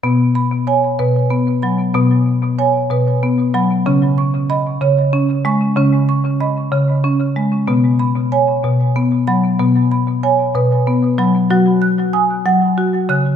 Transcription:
<<
  \new Staff \with { instrumentName = "Marimba" } { \time 6/8 \key b \major \tempo 4. = 63 << { r8 b''8 cis''8 b'4 b''8~ | b''4 cis''8 b'4 b''8~ | b''8 cis'''8 dis''8 cis''4 cis'''8~ | cis'''8 cis'''8 dis''4. r8 |
r8 b''8 cis''4. b''8~ | b''8 b''8 cis''8 b'4 b''8~ | b''8 fis'''8 gis''8 fis''4 fis'''8 | } \\ { b4 gis''4 b4 | b4 gis''4 b4 | cis'4 b''4 cis'4 | cis'4 b''4 cis'4 |
b4 gis''4 b4 | b4 gis''4 b4 | fis'4 dis'''4 fis'4 | } >> }
  \new Staff \with { instrumentName = "Marimba" } { \clef bass \time 6/8 \key b \major b,4. b,4 fis8 | b,4. b,4 fis8 | cis4. cis4 gis8 | cis4. cis4 gis8 |
b,4. b,4 fis8 | b,4. b,4 fis8 | fis4. fis4 cis8 | }
>>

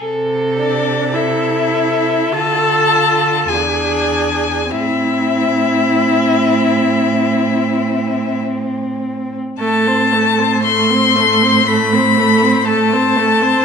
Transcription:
<<
  \new Staff \with { instrumentName = "Violin" } { \time 4/4 \key a \minor \tempo 4 = 51 r8 d''8 e''4 a''4 gis''4 | e''2. r4 | a''4 c'''4 b''4 a''4 | }
  \new Staff \with { instrumentName = "Violin" } { \time 4/4 \key a \minor a'4 a'4 f'4 d'4 | c'1 | a'16 c''16 a'16 c''16 a'16 c''16 a'16 c''16 a'16 c''16 a'16 c''16 a'16 c''16 a'16 c''16 | }
  \new Staff \with { instrumentName = "Viola" } { \time 4/4 \key a \minor r8 d'8 e'4 a'4 gis'4 | e'2. r4 | a16 c'16 a16 c'16 a16 c'16 a16 c'16 a16 c'16 a16 c'16 a16 c'16 a16 c'16 | }
  \new Staff \with { instrumentName = "Cello" } { \clef bass \time 4/4 \key a \minor c2 d4 e,4 | a,1 | a,1 | }
>>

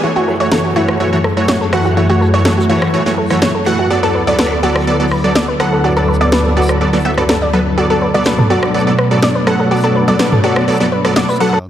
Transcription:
<<
  \new Staff \with { instrumentName = "Synth pluck" } { \time 4/4 \key fis \minor \tempo 4 = 124 e'16 fis'16 a'16 cis''16 a'16 fis'16 e'16 r8. a'16 r16 cis''16 a'16 fis'16 fis'16 | e'16 fis'16 a'16 cis''16 a'16 fis'16 e'16 r8. a'16 r16 cis''16 a'16 fis'16 fis'16 | fis'16 a'16 b'16 d''16 b'16 a'16 fis'16 r8. b'16 r16 d''16 b'16 a'16 a'16 | fis'16 a'16 b'16 d''16 b'16 a'16 fis'16 r8. fis''16 b'16 a'16 d''16 a''16 r16 |
fis'16 a'16 b'16 d''16 b'16 a'16 fis'16 r8. b'16 r16 d''16 b'16 a'16 a'16 | fis'16 a'16 b'16 d''16 b'16 a'16 fis'16 r8. b'16 r16 d''16 b'16 a'16 a'16 | }
  \new Staff \with { instrumentName = "Supersaw synth" } { \time 4/4 \key fis \minor <e a fis' cis''>16 <e a fis' cis''>8 <e a fis' cis''>16 <e a fis' cis''>8 <e a fis' cis''>8 <e a fis' cis''>16 <e a fis' cis''>16 r16 <e a fis' cis''>16 <e a fis' cis''>16 r16 <e a fis' fis''>8 | <e a fis' cis''>16 <e a fis' cis''>8 <e a fis' cis''>16 <e a fis' cis''>8 <e a fis' cis''>8 <e a fis' cis''>16 <e a fis' cis''>16 r16 <e a fis' cis''>16 <e a fis' cis''>16 r16 <e a fis' fis''>8 | <fis b a' d''>16 <fis b a' d''>8 <fis b a' d''>16 <fis b a' d''>8 <fis b a' d''>8 <fis b a' d''>16 <fis b a' d''>16 r16 <fis b a' d''>16 <fis b a' d''>16 r16 <fis b a' fis''>8 | <fis b a' d''>16 <fis b a' d''>8 <fis b a' d''>16 <fis b a' d''>8 <fis b a' d''>8 <fis b a' d''>16 <fis b a' d''>16 <fis b a' e''>16 <fis b a' d''>16 <fis b a' d''>16 r16 <fis b a' b'>16 r16 |
<fis b a' d''>16 <fis b a' d''>8 <fis b a' d''>16 <fis b a' d''>8 <fis b a' d''>8 <fis b a' d''>16 <fis b a' d''>16 r16 <fis b a' d''>16 <fis b a' d''>16 r16 <fis b a' fis''>8 | <fis b a' d''>16 <fis b a' d''>8 <fis b a' d''>16 <fis b a' d''>8 <fis b a' d''>8 <fis b a' d''>16 <fis b a' d''>16 r16 <fis b a' d''>16 <fis b a' d''>16 r16 <fis b a' fis''>8 | }
  \new Staff \with { instrumentName = "Analog synth pad" } { \time 4/4 \key fis \minor << { <fis, fis a gis'>1~ | <fis, fis a gis'>1 | <d, d fis b'>1~ | <d, d fis b'>1 |
<b, a cis''>1~ | <b, a cis''>1 | } \\ { e'1~ | e'1~ | e'1~ | e'1 |
d'1~ | d'1 | } >> }
  \new DrumStaff \with { instrumentName = "Drums" } \drummode { \time 4/4 r4 sn8. ss16 r8 ss8 sn8 ss8 | r4 sn8. ss16 r16 sn8 ss16 sn4 | r4 sn8. ss16 r8 ss8 sn8 ss8 | r4 sn8. ss16 r16 sn8 ss16 sn4 |
r8. cgho16 sn16 toml8 ss16 r8 ss8 sn8 ss8 | r8. cgho16 sn16 toml8 ss16 r16 sn8 ss16 sn4 | }
>>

